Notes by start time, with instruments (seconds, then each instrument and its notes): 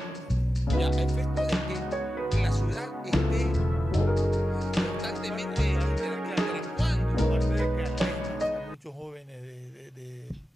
Already playing: upright piano C#3 B3 C#4 F4, felt piano C#5
0.15 shaker
0.30 fingered electric bass B1, shaker
0.55 shaker
0.67 fingered electric bass C#2, upright piano C#3 B3, analog synth pad C#3 G#3 B3 D#4 F#4, closed hi-hat, shaker
0.73 upright piano D#4 F#4, felt piano B4
0.92 shaker
1.08 shaker
1.37 felt piano D#5, shaker
1.49 snare, closed hi-hat, shaker
1.75 shaker
1.91 felt piano C#5, shaker
2.17 felt piano B4
2.32 fingered electric bass G#1, closed hi-hat, shaker
2.56 shaker
2.73 shaker
3.12 fingered electric bass C#2, upright piano C#3 B3 E4 F4, analog synth pad F3 A3 E5, snare, closed hi-hat, shaker
3.17 upright piano A4
3.39 shaker
3.54 fingered electric bass E1, shaker
3.91 fingered electric bass F#1, upright piano F#3 D#4, analog synth pad F#3 C#4 D#4 G#4 A#4, closed hi-hat, shaker
3.97 upright piano G#4 A4
4.07 upright piano A#4
4.17 shaker
4.33 shaker
4.61 shaker
4.74 snare, closed hi-hat, shaker
4.99 shaker
5.15 shaker
5.56 fingered electric bass C#2, closed hi-hat, shaker
5.81 shaker
5.97 shaker
6.37 felt piano G#4, snare, closed hi-hat, shaker
6.63 shaker
6.78 fingered electric bass A#1, shaker
7.14 upright piano G#3 B3
7.18 fingered electric bass B1, analog synth pad G#3 B3, upright piano D#4, felt piano A#4, closed hi-hat, shaker
7.24 upright piano C#5
7.41 shaker
7.57 felt piano B4, shaker
7.85 shaker
7.98 felt piano C#5, snare, closed hi-hat, shaker
8.24 shaker
8.40 felt piano D#5, shaker